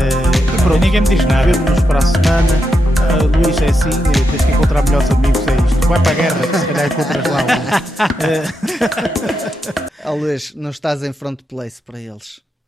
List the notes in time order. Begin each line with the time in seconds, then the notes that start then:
Already playing: F3 A#3
0.00 F1 C3, closed hi-hat
0.11 C4, closed hi-hat, shaker
0.24 F1 F3, closed hi-hat, shaker
0.35 C3, kick, clap, shaker
0.48 F1 C4, percussion blips
0.58 C2 F3, closed hi-hat, percussion blips, shaker
0.72 F1 C3, shaker
0.82 C4, kick, shaker
0.96 F3
1.06 F1 C3, closed hi-hat, shaker
1.19 C4, percussion blips, shaker
1.30 F3, kick, percussion blips, shaker
1.43 G#1 C3, percussion blips
1.54 C4 D#4 F4 G#4 C5, closed hi-hat, percussion blips, shaker
1.67 F1 F3, percussion blips, shaker
1.77 C3, kick, shaker
1.91 C4, closed hi-hat
2.01 F1 F3, closed hi-hat, shaker
2.14 F2 C3, closed hi-hat, percussion blips, shaker
2.25 C4, kick, clap, shaker
2.38 G#1 F3, percussion blips
2.49 F1 C3, closed hi-hat, shaker
2.62 C4, shaker
2.73 F3, kick, shaker
2.86 C3
2.96 F1 C4, closed hi-hat, percussion blips, shaker
3.10 F3, percussion blips, shaker
3.20 C3, kick, shaker
3.34 G#1 C4, percussion blips
3.44 F3 D#4 F4 G#4 C5, closed hi-hat, shaker
3.57 F1 C3, percussion blips, shaker
3.68 C4, kick, shaker
3.81 F1 F3, closed hi-hat, percussion blips
3.92 C3, closed hi-hat, shaker
4.05 F1 C4, closed hi-hat, shaker
4.15 F3, kick, clap, shaker
4.29 F1 C3, percussion blips
4.39 C2 C4, closed hi-hat, percussion blips, shaker
4.53 F1 F3, shaker
4.63 C3, kick, percussion blips, shaker
4.77 C4, shaker
4.87 F1 F3, closed hi-hat, shaker
5.00 C3, percussion blips, shaker
5.11 C4, kick, shaker
5.24 G#1 F3, percussion blips, shaker
5.35 C3 D#4 F4 G#4 C5, closed hi-hat, percussion blips, shaker
5.48 F1 C4, percussion blips, shaker
5.58 F3, kick, shaker
5.72 C3, closed hi-hat, percussion blips, shaker
5.82 F1 F3, cross-stick, closed hi-hat, shaker
5.95 F2 F3, closed hi-hat, percussion blips, shaker
6.06 G#3, cross-stick, clap, shaker
6.19 F3, cross-stick, percussion blips
6.30 C3, closed hi-hat, percussion blips, shaker
6.43 cross-stick, shaker
6.53 shaker
6.78 F1, closed hi-hat, shaker
6.91 percussion blips, shaker
7.01 shaker
7.15 G#1, percussion blips
7.25 D#4 F4 G#4 C5, closed hi-hat, percussion blips, shaker
7.38 F1, percussion blips, shaker
7.48 shaker
7.62 F1, closed hi-hat
7.73 closed hi-hat, shaker
7.86 F1, closed hi-hat, shaker
7.96 shaker
8.10 F1, percussion blips
8.20 C2, closed hi-hat, percussion blips, shaker
8.34 F1, shaker
8.44 shaker
8.68 F1, closed hi-hat, shaker
8.81 percussion blips, shaker
8.92 percussion blips, shaker
9.05 G#1, percussion blips
9.16 D#4 F4 G#4 C5, closed hi-hat, percussion blips, shaker
9.29 F1, percussion blips, shaker
9.39 shaker
9.53 closed hi-hat
9.63 F1, closed hi-hat, shaker
9.77 F2, closed hi-hat, percussion blips, shaker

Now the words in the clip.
e pronto, ninguém me diz nada. Vemo-nos para a semana. Uh, Luís, é assim, tens que encontrar melhores amigos, é isto. Vai para a guerra, que se calhar encontras lá alguns. oh, Luís, não estás em front place para eles.